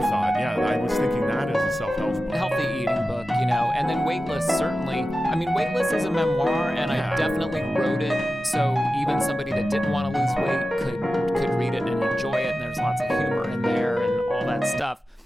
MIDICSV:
0, 0, Header, 1, 4, 480
1, 0, Start_track
1, 0, Tempo, 326975
1, 28, Time_signature, 4, 2, 24, 8
1, 21722, End_track
2, 0, Start_track
2, 0, Title_t, "Grand piano"
2, 0, Program_c, 0, 0
2, 45, Note_on_c, 0, 80, 97
2, 325, Note_off_c, 0, 80, 0
2, 330, Note_on_c, 0, 78, 96
2, 510, Note_off_c, 0, 78, 0
2, 517, Note_on_c, 0, 75, 89
2, 801, Note_off_c, 0, 75, 0
2, 810, Note_on_c, 0, 59, 62
2, 814, Note_on_c, 0, 58, 69
2, 820, Note_on_c, 0, 63, 58
2, 830, Note_on_c, 0, 66, 79
2, 847, Note_on_c, 0, 73, 80
2, 1008, Note_off_c, 0, 73, 0
2, 1013, Note_on_c, 0, 75, 89
2, 1087, Note_off_c, 0, 75, 0
2, 1263, Note_off_c, 0, 59, 0
2, 1265, Note_off_c, 0, 58, 0
2, 1268, Note_off_c, 0, 63, 0
2, 1273, Note_off_c, 0, 66, 0
2, 1286, Note_on_c, 0, 56, 79
2, 1294, Note_on_c, 0, 59, 71
2, 1299, Note_on_c, 0, 63, 70
2, 1307, Note_on_c, 0, 68, 81
2, 1334, Note_on_c, 0, 71, 93
2, 1791, Note_on_c, 0, 73, 83
2, 1810, Note_off_c, 0, 71, 0
2, 1909, Note_off_c, 0, 56, 0
2, 1913, Note_off_c, 0, 59, 0
2, 1915, Note_off_c, 0, 63, 0
2, 1919, Note_off_c, 0, 68, 0
2, 1948, Note_on_c, 0, 54, 50
2, 1950, Note_on_c, 0, 58, 55
2, 1956, Note_on_c, 0, 61, 50
2, 1960, Note_on_c, 0, 65, 61
2, 2227, Note_off_c, 0, 54, 0
2, 2228, Note_off_c, 0, 58, 0
2, 2231, Note_off_c, 0, 61, 0
2, 2233, Note_off_c, 0, 65, 0
2, 2248, Note_off_c, 0, 73, 0
2, 2270, Note_on_c, 0, 73, 115
2, 2750, Note_on_c, 0, 72, 88
2, 2759, Note_off_c, 0, 73, 0
2, 2894, Note_on_c, 0, 52, 56
2, 2895, Note_on_c, 0, 54, 55
2, 2907, Note_on_c, 0, 63, 66
2, 2910, Note_on_c, 0, 60, 56
2, 3180, Note_off_c, 0, 52, 0
2, 3180, Note_off_c, 0, 54, 0
2, 3186, Note_off_c, 0, 63, 0
2, 3188, Note_off_c, 0, 60, 0
2, 3410, Note_on_c, 0, 75, 86
2, 3414, Note_off_c, 0, 72, 0
2, 3690, Note_on_c, 0, 73, 96
2, 3718, Note_off_c, 0, 75, 0
2, 4140, Note_off_c, 0, 73, 0
2, 4216, Note_on_c, 0, 76, 91
2, 4844, Note_on_c, 0, 78, 92
2, 4867, Note_off_c, 0, 76, 0
2, 5153, Note_on_c, 0, 80, 112
2, 5155, Note_off_c, 0, 78, 0
2, 5602, Note_on_c, 0, 54, 60
2, 5615, Note_on_c, 0, 57, 54
2, 5622, Note_on_c, 0, 60, 56
2, 5626, Note_on_c, 0, 64, 62
2, 5634, Note_on_c, 0, 78, 81
2, 5640, Note_off_c, 0, 80, 0
2, 5707, Note_off_c, 0, 78, 0
2, 5802, Note_on_c, 0, 78, 90
2, 6227, Note_off_c, 0, 54, 0
2, 6233, Note_off_c, 0, 57, 0
2, 6237, Note_off_c, 0, 60, 0
2, 6239, Note_off_c, 0, 64, 0
2, 6290, Note_off_c, 0, 78, 0
2, 6295, Note_on_c, 0, 74, 84
2, 6571, Note_on_c, 0, 54, 70
2, 6575, Note_on_c, 0, 57, 61
2, 6579, Note_on_c, 0, 60, 66
2, 6591, Note_on_c, 0, 64, 73
2, 6596, Note_on_c, 0, 76, 99
2, 6601, Note_off_c, 0, 74, 0
2, 7192, Note_off_c, 0, 54, 0
2, 7193, Note_off_c, 0, 76, 0
2, 7194, Note_off_c, 0, 57, 0
2, 7196, Note_off_c, 0, 60, 0
2, 7201, Note_off_c, 0, 64, 0
2, 7216, Note_on_c, 0, 54, 55
2, 7228, Note_on_c, 0, 57, 47
2, 7229, Note_on_c, 0, 60, 51
2, 7230, Note_on_c, 0, 78, 87
2, 7236, Note_on_c, 0, 66, 63
2, 7304, Note_off_c, 0, 78, 0
2, 7531, Note_on_c, 0, 81, 81
2, 7694, Note_off_c, 0, 81, 0
2, 7700, Note_on_c, 0, 80, 85
2, 7703, Note_off_c, 0, 54, 0
2, 7709, Note_off_c, 0, 57, 0
2, 7710, Note_off_c, 0, 60, 0
2, 7713, Note_off_c, 0, 66, 0
2, 7773, Note_off_c, 0, 80, 0
2, 8025, Note_on_c, 0, 78, 93
2, 8181, Note_off_c, 0, 78, 0
2, 8202, Note_on_c, 0, 75, 89
2, 8430, Note_on_c, 0, 71, 53
2, 8435, Note_off_c, 0, 75, 0
2, 8504, Note_off_c, 0, 71, 0
2, 8511, Note_on_c, 0, 73, 84
2, 8667, Note_on_c, 0, 56, 55
2, 8668, Note_on_c, 0, 54, 51
2, 8668, Note_on_c, 0, 58, 51
2, 8678, Note_on_c, 0, 63, 63
2, 8681, Note_off_c, 0, 73, 0
2, 8707, Note_on_c, 0, 75, 90
2, 8781, Note_off_c, 0, 75, 0
2, 8948, Note_off_c, 0, 54, 0
2, 8948, Note_off_c, 0, 56, 0
2, 8948, Note_off_c, 0, 58, 0
2, 8953, Note_off_c, 0, 63, 0
2, 9017, Note_on_c, 0, 71, 99
2, 9445, Note_on_c, 0, 56, 63
2, 9446, Note_on_c, 0, 52, 62
2, 9447, Note_on_c, 0, 59, 63
2, 9457, Note_on_c, 0, 64, 69
2, 9493, Note_off_c, 0, 71, 0
2, 9493, Note_on_c, 0, 75, 104
2, 9923, Note_off_c, 0, 75, 0
2, 9945, Note_on_c, 0, 75, 86
2, 10070, Note_off_c, 0, 52, 0
2, 10070, Note_off_c, 0, 56, 0
2, 10071, Note_off_c, 0, 59, 0
2, 10075, Note_off_c, 0, 64, 0
2, 10437, Note_off_c, 0, 75, 0
2, 10442, Note_on_c, 0, 73, 88
2, 10562, Note_on_c, 0, 52, 62
2, 10567, Note_on_c, 0, 56, 61
2, 10574, Note_on_c, 0, 58, 62
2, 10582, Note_on_c, 0, 63, 69
2, 10856, Note_off_c, 0, 52, 0
2, 10858, Note_off_c, 0, 56, 0
2, 10862, Note_off_c, 0, 58, 0
2, 10866, Note_off_c, 0, 63, 0
2, 11038, Note_off_c, 0, 73, 0
2, 11077, Note_on_c, 0, 75, 78
2, 11363, Note_off_c, 0, 75, 0
2, 11378, Note_on_c, 0, 54, 67
2, 11383, Note_on_c, 0, 73, 85
2, 11387, Note_on_c, 0, 61, 65
2, 11389, Note_on_c, 0, 56, 59
2, 11396, Note_on_c, 0, 63, 71
2, 11830, Note_off_c, 0, 73, 0
2, 11893, Note_on_c, 0, 75, 109
2, 11997, Note_off_c, 0, 54, 0
2, 12001, Note_off_c, 0, 61, 0
2, 12003, Note_off_c, 0, 56, 0
2, 12006, Note_off_c, 0, 63, 0
2, 12527, Note_on_c, 0, 78, 92
2, 12548, Note_off_c, 0, 75, 0
2, 12809, Note_off_c, 0, 78, 0
2, 12854, Note_on_c, 0, 80, 99
2, 13287, Note_off_c, 0, 80, 0
2, 13293, Note_on_c, 0, 56, 59
2, 13303, Note_on_c, 0, 58, 57
2, 13311, Note_on_c, 0, 61, 60
2, 13323, Note_on_c, 0, 64, 69
2, 13330, Note_on_c, 0, 78, 81
2, 13452, Note_off_c, 0, 56, 0
2, 13457, Note_off_c, 0, 58, 0
2, 13461, Note_off_c, 0, 61, 0
2, 13467, Note_off_c, 0, 64, 0
2, 13476, Note_off_c, 0, 78, 0
2, 13519, Note_on_c, 0, 73, 78
2, 13945, Note_off_c, 0, 73, 0
2, 13975, Note_on_c, 0, 75, 90
2, 14048, Note_off_c, 0, 75, 0
2, 14271, Note_on_c, 0, 73, 80
2, 14873, Note_off_c, 0, 73, 0
2, 14886, Note_on_c, 0, 78, 90
2, 15214, Note_on_c, 0, 75, 88
2, 15220, Note_off_c, 0, 78, 0
2, 15221, Note_on_c, 0, 39, 57
2, 15221, Note_on_c, 0, 58, 59
2, 15227, Note_on_c, 0, 54, 63
2, 15228, Note_on_c, 0, 61, 54
2, 15232, Note_on_c, 0, 65, 66
2, 15376, Note_off_c, 0, 39, 0
2, 15377, Note_off_c, 0, 58, 0
2, 15380, Note_off_c, 0, 54, 0
2, 15380, Note_off_c, 0, 61, 0
2, 15382, Note_off_c, 0, 65, 0
2, 15382, Note_on_c, 0, 73, 87
2, 15396, Note_off_c, 0, 75, 0
2, 15708, Note_off_c, 0, 73, 0
2, 15723, Note_on_c, 0, 70, 88
2, 15863, Note_off_c, 0, 70, 0
2, 15885, Note_on_c, 0, 70, 78
2, 16169, Note_on_c, 0, 54, 65
2, 16179, Note_off_c, 0, 70, 0
2, 16184, Note_on_c, 0, 58, 59
2, 16186, Note_on_c, 0, 65, 70
2, 16187, Note_on_c, 0, 61, 59
2, 16201, Note_on_c, 0, 70, 80
2, 16333, Note_off_c, 0, 70, 0
2, 16355, Note_on_c, 0, 70, 76
2, 16627, Note_off_c, 0, 54, 0
2, 16634, Note_off_c, 0, 58, 0
2, 16635, Note_off_c, 0, 61, 0
2, 16635, Note_off_c, 0, 65, 0
2, 16644, Note_off_c, 0, 70, 0
2, 16658, Note_on_c, 0, 68, 86
2, 16661, Note_on_c, 0, 58, 56
2, 16663, Note_on_c, 0, 54, 60
2, 16668, Note_on_c, 0, 61, 52
2, 16673, Note_on_c, 0, 65, 72
2, 17108, Note_off_c, 0, 68, 0
2, 17152, Note_on_c, 0, 70, 80
2, 17280, Note_off_c, 0, 58, 0
2, 17281, Note_off_c, 0, 54, 0
2, 17284, Note_off_c, 0, 61, 0
2, 17286, Note_off_c, 0, 65, 0
2, 17301, Note_on_c, 0, 56, 58
2, 17313, Note_on_c, 0, 58, 56
2, 17319, Note_on_c, 0, 61, 54
2, 17329, Note_on_c, 0, 64, 65
2, 17588, Note_off_c, 0, 56, 0
2, 17593, Note_off_c, 0, 58, 0
2, 17597, Note_off_c, 0, 61, 0
2, 17601, Note_off_c, 0, 64, 0
2, 17641, Note_on_c, 0, 73, 97
2, 17643, Note_off_c, 0, 70, 0
2, 18080, Note_off_c, 0, 73, 0
2, 18101, Note_on_c, 0, 75, 104
2, 18708, Note_off_c, 0, 75, 0
2, 18762, Note_on_c, 0, 78, 86
2, 19078, Note_off_c, 0, 78, 0
2, 19084, Note_on_c, 0, 75, 80
2, 19222, Note_on_c, 0, 58, 55
2, 19223, Note_on_c, 0, 59, 51
2, 19233, Note_on_c, 0, 73, 92
2, 19234, Note_off_c, 0, 75, 0
2, 19239, Note_on_c, 0, 63, 46
2, 19243, Note_on_c, 0, 66, 60
2, 19508, Note_off_c, 0, 58, 0
2, 19508, Note_off_c, 0, 59, 0
2, 19516, Note_off_c, 0, 63, 0
2, 19518, Note_off_c, 0, 66, 0
2, 19541, Note_on_c, 0, 70, 83
2, 19553, Note_off_c, 0, 73, 0
2, 19704, Note_off_c, 0, 70, 0
2, 19726, Note_on_c, 0, 70, 80
2, 19998, Note_off_c, 0, 70, 0
2, 20019, Note_on_c, 0, 58, 66
2, 20020, Note_on_c, 0, 70, 97
2, 20026, Note_on_c, 0, 59, 63
2, 20029, Note_on_c, 0, 63, 61
2, 20042, Note_on_c, 0, 65, 72
2, 20175, Note_off_c, 0, 58, 0
2, 20178, Note_off_c, 0, 59, 0
2, 20180, Note_off_c, 0, 63, 0
2, 20186, Note_off_c, 0, 65, 0
2, 20468, Note_off_c, 0, 70, 0
2, 20504, Note_on_c, 0, 71, 96
2, 20997, Note_off_c, 0, 71, 0
2, 20999, Note_on_c, 0, 73, 78
2, 21137, Note_on_c, 0, 56, 51
2, 21143, Note_on_c, 0, 59, 43
2, 21154, Note_on_c, 0, 65, 55
2, 21155, Note_on_c, 0, 63, 46
2, 21423, Note_off_c, 0, 56, 0
2, 21426, Note_off_c, 0, 59, 0
2, 21432, Note_off_c, 0, 63, 0
2, 21432, Note_off_c, 0, 65, 0
2, 21437, Note_off_c, 0, 73, 0
2, 21457, Note_on_c, 0, 75, 100
2, 21722, Note_off_c, 0, 75, 0
2, 21722, End_track
3, 0, Start_track
3, 0, Title_t, "Upright bass"
3, 0, Program_c, 1, 32
3, 17, Note_on_c, 1, 44, 83
3, 488, Note_off_c, 1, 44, 0
3, 508, Note_on_c, 1, 40, 86
3, 974, Note_off_c, 1, 40, 0
3, 989, Note_on_c, 1, 42, 89
3, 1454, Note_off_c, 1, 42, 0
3, 1464, Note_on_c, 1, 38, 80
3, 1932, Note_off_c, 1, 38, 0
3, 1946, Note_on_c, 1, 39, 90
3, 2413, Note_off_c, 1, 39, 0
3, 2433, Note_on_c, 1, 34, 81
3, 2894, Note_off_c, 1, 34, 0
3, 2902, Note_on_c, 1, 32, 90
3, 3363, Note_off_c, 1, 32, 0
3, 3372, Note_on_c, 1, 36, 78
3, 3846, Note_off_c, 1, 36, 0
3, 3869, Note_on_c, 1, 37, 81
3, 4335, Note_off_c, 1, 37, 0
3, 4344, Note_on_c, 1, 32, 89
3, 4812, Note_off_c, 1, 32, 0
3, 4822, Note_on_c, 1, 35, 92
3, 5291, Note_off_c, 1, 35, 0
3, 5303, Note_on_c, 1, 39, 82
3, 5772, Note_off_c, 1, 39, 0
3, 5782, Note_on_c, 1, 38, 81
3, 6251, Note_off_c, 1, 38, 0
3, 6259, Note_on_c, 1, 40, 87
3, 6730, Note_off_c, 1, 40, 0
3, 6746, Note_on_c, 1, 42, 86
3, 7213, Note_off_c, 1, 42, 0
3, 7225, Note_on_c, 1, 38, 81
3, 7693, Note_off_c, 1, 38, 0
3, 7710, Note_on_c, 1, 40, 84
3, 8176, Note_off_c, 1, 40, 0
3, 8186, Note_on_c, 1, 42, 87
3, 8654, Note_off_c, 1, 42, 0
3, 8663, Note_on_c, 1, 40, 87
3, 9122, Note_off_c, 1, 40, 0
3, 9131, Note_on_c, 1, 39, 85
3, 9606, Note_off_c, 1, 39, 0
3, 9616, Note_on_c, 1, 37, 88
3, 10083, Note_off_c, 1, 37, 0
3, 10092, Note_on_c, 1, 35, 92
3, 10557, Note_off_c, 1, 35, 0
3, 10566, Note_on_c, 1, 30, 94
3, 11034, Note_off_c, 1, 30, 0
3, 11043, Note_on_c, 1, 32, 88
3, 11523, Note_off_c, 1, 32, 0
3, 11540, Note_on_c, 1, 35, 88
3, 12012, Note_off_c, 1, 35, 0
3, 12024, Note_on_c, 1, 37, 96
3, 12317, Note_off_c, 1, 37, 0
3, 12527, Note_on_c, 1, 35, 91
3, 12982, Note_off_c, 1, 35, 0
3, 12991, Note_on_c, 1, 39, 83
3, 13458, Note_off_c, 1, 39, 0
3, 13475, Note_on_c, 1, 46, 79
3, 13941, Note_off_c, 1, 46, 0
3, 13953, Note_on_c, 1, 44, 85
3, 14420, Note_off_c, 1, 44, 0
3, 14433, Note_on_c, 1, 43, 87
3, 14896, Note_off_c, 1, 43, 0
3, 14905, Note_on_c, 1, 47, 82
3, 15082, Note_off_c, 1, 47, 0
3, 15082, Note_on_c, 1, 43, 53
3, 15215, Note_off_c, 1, 43, 0
3, 15223, Note_on_c, 1, 39, 60
3, 15378, Note_off_c, 1, 39, 0
3, 15392, Note_on_c, 1, 42, 69
3, 15860, Note_off_c, 1, 42, 0
3, 15867, Note_on_c, 1, 37, 81
3, 16337, Note_off_c, 1, 37, 0
3, 16356, Note_on_c, 1, 34, 83
3, 16644, Note_off_c, 1, 34, 0
3, 16840, Note_on_c, 1, 35, 84
3, 17304, Note_off_c, 1, 35, 0
3, 17319, Note_on_c, 1, 34, 72
3, 17770, Note_off_c, 1, 34, 0
3, 17779, Note_on_c, 1, 37, 81
3, 18075, Note_off_c, 1, 37, 0
3, 18263, Note_on_c, 1, 39, 83
3, 18732, Note_off_c, 1, 39, 0
3, 18740, Note_on_c, 1, 35, 78
3, 18917, Note_on_c, 1, 31, 50
3, 18939, Note_off_c, 1, 35, 0
3, 19066, Note_off_c, 1, 31, 0
3, 19075, Note_on_c, 1, 27, 62
3, 19219, Note_off_c, 1, 27, 0
3, 19228, Note_on_c, 1, 32, 77
3, 19697, Note_off_c, 1, 32, 0
3, 19730, Note_on_c, 1, 44, 89
3, 20188, Note_off_c, 1, 44, 0
3, 20208, Note_on_c, 1, 42, 88
3, 20657, Note_off_c, 1, 42, 0
3, 20666, Note_on_c, 1, 46, 78
3, 21134, Note_off_c, 1, 46, 0
3, 21150, Note_on_c, 1, 49, 83
3, 21616, Note_off_c, 1, 49, 0
3, 21634, Note_on_c, 1, 47, 84
3, 21722, Note_off_c, 1, 47, 0
3, 21722, End_track
4, 0, Start_track
4, 0, Title_t, "Muted upright bass strokes"
4, 12340, Note_on_c, 9, 29, 42
4, 12487, Note_off_c, 9, 29, 0
4, 16682, Note_on_c, 9, 29, 35
4, 16829, Note_off_c, 9, 29, 0
4, 18097, Note_on_c, 9, 29, 37
4, 18243, Note_off_c, 9, 29, 0
4, 21722, End_track
0, 0, End_of_file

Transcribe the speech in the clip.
thought. Yeah, I was thinking that is a self help book. healthy eating book, you know, and then Weightless certainly. I mean, Weightless is a memoir, and Yeah. I definitely wrote it so even somebody that didn't want to lose weight could could read it and enjoy it. And there's lots of humor in there and all that stuff.